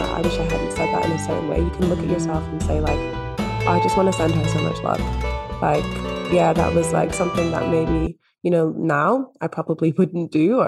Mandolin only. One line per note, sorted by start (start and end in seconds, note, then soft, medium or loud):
0.04 0.11 C#5 medium
0.24 0.48 B4 medium
0.50 0.74 B4 medium
0.76 1.01 A4 medium
1.03 1.58 G4 medium
2.87 3.36 B4 medium
3.38 3.59 A4 medium
3.60 3.87 A4 medium
3.88 3.96 A4 medium
4.12 4.20 C#5 medium
4.21 4.27 C#5 medium
4.29 4.34 C#5 medium
4.35 4.43 C#5 medium
4.44 4.50 C#5 medium
4.51 4.57 C#5 medium
4.58 4.68 C#5 medium
4.94 5.00 A4 medium
5.01 5.06 A4 soft
5.07 5.12 A4 soft
5.13 5.19 A4 soft
5.21 5.29 A4 medium
5.30 5.40 A4 soft
5.74 5.82 C#5 medium
5.84 5.90 C#5 soft
5.91 5.97 C#5 medium
5.98 6.06 C#5 soft
6.08 6.15 C#5 medium
6.16 6.23 C#5 soft
6.25 6.31 C#5 medium
6.33 6.37 C#5 medium
6.39 6.45 C#5 medium
6.58 7.06 B4 medium
7.12 7.37 D5 medium
7.37 7.91 E5 medium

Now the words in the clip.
I wish I hadn't said that in a certain way. You can look at yourself and say, like, I just want to send her so much love. Like, mm. yeah, that was like something that maybe you know, now I probably wouldn't do, or